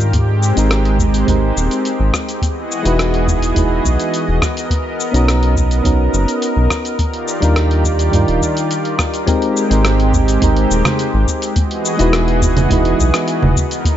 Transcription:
Already playing: analog synth bass G#2, analog synth pad D#3 F4 G4 D5, synth keys G3 D4 D#4 F4 A#4
0.00 shaker
0.13 analog synth pad G#3 C4, kick, closed hi-hat, shaker
0.43 shaker
0.55 analog synth bass G#1, synth keys G#3 C4 D#4 G4, closed hi-hat, shaker
0.59 synth keys A#4
0.71 cross-stick, closed hi-hat, shaker
0.85 closed hi-hat
0.99 kick, shaker
1.14 closed hi-hat, shaker
1.25 analog synth bass G#1, synth keys G#3 C4 D#4 G4, kick, closed hi-hat, shaker
1.30 synth keys A#4
1.57 analog synth bass D#1, shaker
1.71 closed hi-hat, shaker
1.85 closed hi-hat, shaker
2.00 analog synth bass G#1
2.13 kick, cross-stick, shaker
2.29 closed hi-hat, shaker
2.42 analog synth pad E3 B3 F#4 G#4 D#5, kick, closed hi-hat, shaker
2.72 shaker
2.83 analog synth bass E1, synth keys G#3 D#4 E4 F#4, closed hi-hat, shaker
2.87 synth keys B4
2.99 cross-stick, closed hi-hat, shaker
3.14 closed hi-hat
3.28 kick, shaker
3.42 closed hi-hat, shaker
3.54 analog synth bass E1, synth keys G#3 D#4 E4 F#4, kick, closed hi-hat, shaker
3.59 synth keys B4
3.85 analog synth bass B1, kick, shaker
4.00 closed hi-hat, shaker
4.14 closed hi-hat, shaker
4.28 analog synth bass E1
4.41 analog synth pad B3 A#4, kick, cross-stick, shaker
4.57 closed hi-hat, shaker
4.70 kick, closed hi-hat, shaker
5.00 shaker
5.12 analog synth bass B1, synth keys B3 C#4 D#4 F#4, closed hi-hat, shaker
5.16 synth keys A#4
5.28 cross-stick, closed hi-hat, shaker
5.43 closed hi-hat
5.56 kick, shaker
5.71 closed hi-hat, shaker
5.83 analog synth bass B1, synth keys B3 C#4 D#4 F#4, kick, closed hi-hat, shaker
5.87 synth keys A#4
6.13 analog synth bass F#1, shaker
6.28 closed hi-hat, shaker
6.42 closed hi-hat, shaker
6.56 analog synth bass B1
6.70 kick, cross-stick, shaker
6.85 closed hi-hat, shaker
6.98 analog synth pad D#3 F4 G4 D5, kick, closed hi-hat, shaker
7.14 closed hi-hat
7.28 shaker
7.40 analog synth bass D#2, synth keys G3 D4 D#4 F4, closed hi-hat, shaker
7.45 synth keys A#4
7.56 cross-stick, closed hi-hat, shaker
7.71 closed hi-hat
7.85 kick, shaker
7.99 closed hi-hat, shaker
8.11 analog synth bass G2, synth keys G3 D4 D#4 F4, kick, closed hi-hat, shaker
8.15 synth keys A#4
8.28 analog synth bass D#1, closed hi-hat
8.42 kick, shaker
8.57 closed hi-hat, shaker
8.71 closed hi-hat, shaker
8.85 closed hi-hat
8.99 kick, cross-stick, shaker
9.14 closed hi-hat, shaker
9.26 synth keys G#3 C4 D#4 G4 A#4, analog synth pad G#3 C4 G4, kick, closed hi-hat, shaker
9.42 closed hi-hat
9.57 shaker
9.69 analog synth bass G#1, synth keys G#3 C4 D#4 G4, closed hi-hat, shaker
9.73 synth keys A#4
9.85 cross-stick, closed hi-hat, shaker
10.00 closed hi-hat
10.13 kick, shaker
10.28 closed hi-hat, shaker
10.40 analog synth bass G#1, synth keys G#3 C4 D#4 G4, kick, closed hi-hat, shaker
10.44 synth keys A#4
10.56 closed hi-hat
10.70 analog synth bass D#1, shaker
10.85 cross-stick, closed hi-hat, low conga, shaker
10.99 closed hi-hat, shaker
11.14 analog synth bass G#1
11.28 kick, shaker
11.42 closed hi-hat, shaker
11.56 analog synth pad E3 B3 F#4 G#4 D#5, kick, closed hi-hat, shaker
11.71 closed hi-hat
11.85 shaker
11.97 analog synth bass E1, synth keys G#3 D#4 E4 F#4, closed hi-hat, shaker
12.01 synth keys B4
12.13 cross-stick, closed hi-hat, shaker
12.28 closed hi-hat
12.42 kick, shaker
12.57 closed hi-hat, low conga, shaker
12.69 analog synth bass E1, synth keys G#3 D#4 E4 F#4, kick, closed hi-hat, shaker
12.73 synth keys B4
12.85 closed hi-hat
12.99 analog synth bass B1, kick, shaker
13.14 cross-stick, closed hi-hat, shaker
13.28 closed hi-hat, shaker
13.42 analog synth bass E1, low conga
13.56 analog synth pad D#4 A#4, kick, shaker
13.71 closed hi-hat, shaker
13.85 kick, closed hi-hat, shaker

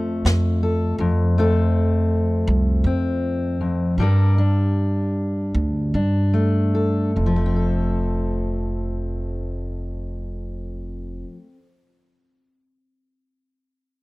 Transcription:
Already playing: steel-string acoustic guitar F2 F3 A3 A4
0.25 upright bass F2, snare
0.63 steel-string acoustic guitar A4
0.99 upright bass F2, steel-string acoustic guitar F2
1.38 steel-string acoustic guitar A3 C4 A4
2.48 upright bass C2
2.84 upright bass F2, steel-string acoustic guitar C4
3.61 steel-string acoustic guitar F2
3.98 upright bass G2, steel-string acoustic guitar G2 G3 D4
4.02 steel-string acoustic guitar A#4
4.38 steel-string acoustic guitar D4
5.55 upright bass D2
5.94 upright bass G2, steel-string acoustic guitar D4
6.34 steel-string acoustic guitar A3
6.75 steel-string acoustic guitar A4
7.16 upright bass F1, steel-string acoustic guitar F2
7.26 steel-string acoustic guitar F3
7.36 steel-string acoustic guitar A3
7.46 steel-string acoustic guitar C4
7.56 steel-string acoustic guitar A4

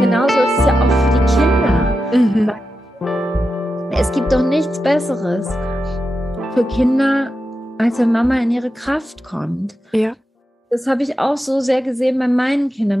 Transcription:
Already playing: tine electric piano A#3 F4 G4 C5 D5, clean electric guitar A#4
0.29 clean electric guitar A4
0.57 analog synth bass C2, tine electric piano C3 G3 A#3 E4 A4 D5
0.88 tine electric piano C3 G3 A#3 E4 A4 G5
1.20 analog synth bass C2
1.36 tine electric piano C3 G3 A#3 E4 A4 G5
1.68 analog synth bass A#1
1.81 analog synth bass F1
3.01 tine electric piano F3 F4 G4
3.05 tine electric piano A4 D5
3.34 analog synth bass A1
3.93 analog synth bass C2, tine electric piano F3 F4 G4
3.97 tine electric piano A4 D5
4.26 analog synth bass F1
5.45 analog synth bass F1, tine electric piano F3 F4 G4
5.50 tine electric piano A4 D5
6.37 tine electric piano A3 E4 G4
6.42 tine electric piano C5 A5
6.71 analog synth bass A1
7.90 tine electric piano A3 E4 G4
7.95 tine electric piano C5 A5
8.23 analog synth bass C2
8.82 analog synth bass A#1, tine electric piano A#3 F4 G4
8.86 tine electric piano C5 D5
9.15 analog synth bass A#1
10.35 tine electric piano A#3 F4 G4
10.39 tine electric piano C5 D5
11.28 analog synth bass D2, tine electric piano A#3 F4 G4 C5 D5

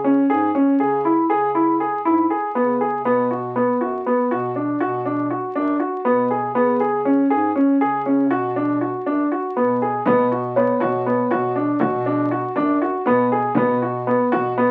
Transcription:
Already playing: bass clarinet C#3
0.04 grand piano C#4
0.30 bass clarinet G#2, grand piano G#4
0.55 grand piano C#4
0.80 bass clarinet C#3, grand piano G#4
1.05 grand piano E4
1.30 bass clarinet C#3, grand piano G#4
1.55 grand piano E4
1.80 grand piano G#4
2.05 bass clarinet G#2, grand piano E4
2.30 grand piano G#4
2.55 bass clarinet C#3, grand piano B3
2.81 grand piano G#4
3.05 bass clarinet B2, grand piano B3
3.31 grand piano F#4
3.56 grand piano B3
3.80 bass clarinet F#2, grand piano F#4
4.06 grand piano B3
4.30 bass clarinet B2, grand piano F#4
4.56 grand piano D4
4.80 bass clarinet B2, grand piano F#4
5.06 grand piano D4
5.30 grand piano F#4
5.55 bass clarinet F#2, grand piano D4
5.80 grand piano F#4
6.05 bass clarinet B2, grand piano B3
6.30 grand piano G#4
6.55 bass clarinet C#3, grand piano B3
6.80 grand piano G#4
7.05 grand piano C#4
7.30 bass clarinet G#2, grand piano G#4
7.56 grand piano C#4
7.80 bass clarinet C#3, grand piano G#4
8.06 grand piano C#4
8.31 bass clarinet B2, grand piano F#4
8.56 grand piano D4
8.81 grand piano F#4
9.06 bass clarinet F#2, grand piano D4
9.32 grand piano F#4
9.56 bass clarinet B2, grand piano B3
9.82 grand piano G#4
10.05 bass clarinet B2, grand piano B3, frame drum
10.32 grand piano F#4
10.56 grand piano B3, celesta C#5
10.80 bass clarinet B2, grand piano F#4, frame drum
11.06 grand piano B3
11.31 bass clarinet B2, grand piano F#4, frame drum
11.56 grand piano D4, frame drum
11.80 bass clarinet B2, grand piano F#4, frame drum
12.06 grand piano D4
12.31 grand piano F#4
12.56 bass clarinet F#2, grand piano D4, frame drum
12.82 grand piano F#4
13.06 bass clarinet B2, grand piano B3, frame drum
13.30 grand piano G#4, frame drum
13.55 bass clarinet B2, grand piano B3, frame drum
13.82 grand piano F#4
14.07 grand piano B3
14.31 bass clarinet B2, grand piano F#4, frame drum
14.58 grand piano B3

